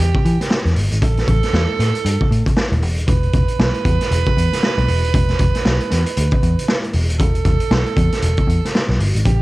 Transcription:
Already playing: tenor saxophone G4
0.00 picked electric bass E2
0.15 kick
0.25 picked electric bass E3, closed hi-hat
0.41 snare, closed hi-hat
0.51 snare
0.65 picked electric bass E2, snare, closed hi-hat
0.76 picked electric bass G1, open hi-hat
0.92 picked electric bass G#1, closed hi-hat
1.01 picked electric bass A1, tenor saxophone A4, kick, closed hi-hat
1.17 snare, closed hi-hat
1.28 picked electric bass A1, kick, closed hi-hat
1.43 snare, closed hi-hat
1.53 picked electric bass E2, snare
1.79 picked electric bass A2, snare, closed hi-hat
1.95 closed hi-hat
2.05 picked electric bass G2, closed hi-hat
2.21 kick
2.31 picked electric bass A2, closed hi-hat
2.46 kick, closed hi-hat
2.57 snare
2.72 picked electric bass D#1, closed hi-hat
2.82 picked electric bass E1, open hi-hat
2.98 picked electric bass D#1, closed hi-hat
3.07 picked electric bass E1, tenor saxophone B4, kick, closed hi-hat
3.23 closed hi-hat
3.33 picked electric bass E1, kick, closed hi-hat
3.48 closed hi-hat
3.59 picked electric bass B1, snare
3.74 closed hi-hat
3.85 picked electric bass E2, kick, closed hi-hat
4.01 snare, closed hi-hat
4.11 picked electric bass E1, closed hi-hat
4.26 kick, closed hi-hat
4.37 picked electric bass E2, closed hi-hat
4.53 snare, closed hi-hat
4.63 snare
4.78 picked electric bass B1, closed hi-hat
4.88 picked electric bass E1, open hi-hat
5.04 picked electric bass D#1, closed hi-hat
5.14 picked electric bass E1, kick, closed hi-hat
5.28 snare, closed hi-hat
5.39 picked electric bass E1, kick, closed hi-hat
5.55 snare, closed hi-hat
5.65 picked electric bass B1, snare
5.80 closed hi-hat
5.90 picked electric bass E2, snare, closed hi-hat
6.06 closed hi-hat
6.17 picked electric bass D2, closed hi-hat
6.31 kick, closed hi-hat
6.43 picked electric bass E2, closed hi-hat
6.59 closed hi-hat
6.68 snare
6.84 closed hi-hat
6.93 picked electric bass E1, open hi-hat
7.10 picked electric bass D#1, closed hi-hat
7.19 picked electric bass E1, tenor saxophone A4, kick, closed hi-hat
7.35 closed hi-hat
7.45 picked electric bass E1, kick, closed hi-hat
7.60 closed hi-hat
7.71 picked electric bass B1, snare
7.86 closed hi-hat
7.97 picked electric bass E2, kick, closed hi-hat
8.12 snare, closed hi-hat
8.22 picked electric bass E1, closed hi-hat
8.37 kick, closed hi-hat
8.47 picked electric bass E2, closed hi-hat
8.65 snare, closed hi-hat
8.75 snare
8.89 picked electric bass B1, snare
8.99 picked electric bass G1, open hi-hat
9.15 picked electric bass G#1, closed hi-hat
9.25 picked electric bass A1, tenor saxophone G4, kick, closed hi-hat

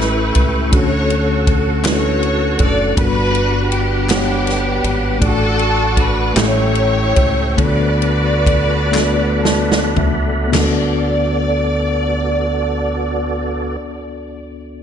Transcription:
Already playing: fingered electric bass A1, tine electric piano A2 A3 C#4 E4 G4 A4 B4, string section E4 G4 B4, tonewheel organ A4 E5 G5 C#6
0.00 snare
0.35 fingered electric bass C#2, kick, ride bell
0.70 fingered electric bass D2, tine electric piano D3 A3 C#4 D4 F#4, tonewheel organ F#5, kick, ride bell
0.74 string section F#4 A4 C#5, tine electric piano A4
1.10 ride bell
1.47 kick, ride bell
1.83 tine electric piano A3 C#4 D4 E4 B4, snare, clap, ride bell
1.87 string section F#4 A4 C#5
1.92 tine electric piano F#4
2.23 ride bell
2.59 fingered electric bass F#1, string section D5, kick, ride bell
2.96 fingered electric bass G1, tine electric piano G2 G3 B3 D4 F#4 A#4, string section B4, tonewheel organ F#5 B5, kick, ride bell
3.00 tonewheel organ G3, string section D4 F#4
3.06 tine electric piano B4
3.35 ride bell
3.72 string section B3 D4 G4, ride bell
4.09 tine electric piano B3 D4 G4 C#5 F#5, snare, clap, ride bell
4.47 snare, ride bell
4.84 fingered electric bass G#1, ride bell
5.19 fingered electric bass A1, tine electric piano A2 A3 D4 F4 A4 D5, tonewheel organ A4 D6, kick, ride bell
5.24 string section D4 F#4 A4, tine electric piano F#4
5.59 ride bell
5.97 string section B4, kick, ride bell
6.33 fingered electric bass A1, tine electric piano A2 A3 C4 E4 G4 A4, tonewheel organ E5 G5 C#6, snare, clap, ride bell
6.38 tine electric piano C#4, string section E4 G4 C#5
6.75 ride bell
7.16 fingered electric bass C#2, kick, ride bell
7.57 fingered electric bass D2, tine electric piano D3 A3 B3 D4 F4 A4, tonewheel organ A4 D5 F#5 B5, kick, ride bell
7.62 string section F#4 B4 D5
7.66 tine electric piano F#4
8.02 ride bell
8.46 kick, ride bell
8.91 tine electric piano A3 B3 D4 F#4 A4, clap
8.96 snare
9.43 tine electric piano A5, snare
9.72 snare
9.97 fingered electric bass C#2, tine electric piano E5, floor tom
10.47 tine electric piano B3
10.52 fingered electric bass D2, tine electric piano D2 D4 F#4, tonewheel organ B3 F#4 A4 D5, string section D5, snare, clap, floor tom, crash
10.61 tine electric piano A4

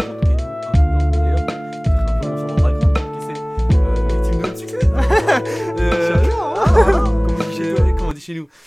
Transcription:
Already playing: felt piano A2 A3 F#4 B4 C#5 E5
0.00 flugelhorn D5
0.22 kick, closed hi-hat
0.34 flugelhorn D#5
0.38 flugelhorn E5, closed hi-hat
0.63 closed hi-hat
0.74 sub bass D2, felt piano D3 A3 F4, flugelhorn F5, kick, closed hi-hat
0.79 felt piano F5
1.00 closed hi-hat
1.11 felt piano D3 A3 F4, flugelhorn F5, closed hi-hat
1.16 felt piano F5
1.37 closed hi-hat
1.48 cross-stick, closed hi-hat
1.73 closed hi-hat
1.84 sub bass A1, flugelhorn E5, kick, closed hi-hat
2.08 closed hi-hat
2.21 felt piano D3 A3 F4, flugelhorn D5, closed hi-hat
2.25 felt piano E5
2.49 closed hi-hat
2.57 kick, closed hi-hat
2.81 sub bass C#2, kick, closed hi-hat
2.95 flugelhorn A4, cross-stick, closed hi-hat
3.22 closed hi-hat
3.35 closed hi-hat
3.57 sub bass A#1, closed hi-hat
3.69 sub bass A1, felt piano A2 A3 F#4, flugelhorn B4, kick, closed hi-hat
3.73 felt piano C#5
3.96 closed hi-hat
4.06 felt piano A2 A3 F#4, closed hi-hat
4.11 felt piano C#5
4.33 closed hi-hat
4.44 cross-stick, closed hi-hat
4.68 closed hi-hat
4.78 flugelhorn C5, closed hi-hat
4.82 sub bass B1, flugelhorn C#5, kick
5.03 closed hi-hat
5.18 felt piano A2 A3 F#4, flugelhorn B4, closed hi-hat
5.23 felt piano C#5
5.45 closed hi-hat
5.56 flugelhorn A4, closed hi-hat
5.78 sub bass A1, closed hi-hat
5.92 flugelhorn A4, cross-stick, closed hi-hat
6.15 kick, closed hi-hat
6.31 closed hi-hat
6.56 closed hi-hat
6.64 sub bass A1, felt piano A2 G#3 B4, flugelhorn B4, kick, closed hi-hat
6.69 felt piano C#5
6.92 closed hi-hat
7.01 felt piano A2 G#3 B4, closed hi-hat
7.06 felt piano C5
7.13 felt piano C#5
7.29 closed hi-hat
7.40 cross-stick, closed hi-hat
7.64 closed hi-hat
7.76 sub bass E1, flugelhorn A4, kick, closed hi-hat
7.99 closed hi-hat

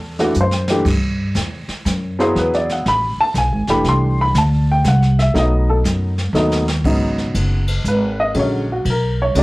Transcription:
Already playing: upright bass E2, upright piano A4
0.19 upright piano E3 A3 D4 F#4, snare
0.35 upright bass F#2, hi-hat pedal
0.41 upright piano C5
0.51 snare
0.68 upright piano E3 A3 D4 G4, snare
0.85 upright bass G2, brush sweep, kick, snare, crash
1.35 upright bass E2, kick, snare, hi-hat pedal
1.68 muted upright bass stroke, snare
1.85 upright bass F#2, kick, snare, hi-hat pedal
2.19 upright piano F#3 B3 E4 G#4 C5, snare
2.35 upright bass E2, upright piano B4, brush sweep, kick, snare
2.54 upright piano D5, snare
2.69 upright piano F#5, snare
2.85 upright bass A1, upright piano B5, kick, snare
3.18 upright piano A5, muted upright bass stroke
3.34 upright bass B1, upright piano G#5, kick, snare, hi-hat pedal
3.52 upright bass G#1
3.67 upright bass E1, upright piano E3 A3 D4 G4 B5, snare
3.84 upright bass C2, brush sweep, kick, snare
3.89 upright piano C6
4.21 upright piano B5
4.35 upright bass D2, upright piano A5, kick, snare, hi-hat pedal
4.71 upright piano G5
4.84 upright bass C2, upright piano F#5, kick, snare, hi-hat pedal
5.03 snare
5.19 upright piano E5, snare
5.34 upright bass B1, upright piano F#3 A3 B3 D#4, brush sweep, kick, snare
5.38 upright piano D#5
5.70 upright piano A4
5.84 upright bass F#2, kick, snare, hi-hat pedal
6.18 snare
6.33 upright bass D#2, upright piano F#3 A3 B3 D#4, snare
6.52 snare
6.68 snare
6.84 upright bass G#1, upright piano C#3 F#3 B3 D#4, kick, crash
7.18 snare
7.34 upright bass F#1, kick, hi-hat pedal, ride
7.68 ride
7.84 upright bass G#1, upright piano B4, kick, hi-hat pedal
8.20 upright piano D#5
8.34 upright bass A#1, upright piano D3 F#3 G#3 C#4, kick, ride
8.39 upright piano C#5
8.72 upright piano F#4
8.85 upright bass B1, kick, ride
8.90 upright piano A#4
9.22 upright piano C#5
9.35 upright bass C#2, upright piano D3 F#3 G#3 C#4 D5, kick, hi-hat pedal, ride

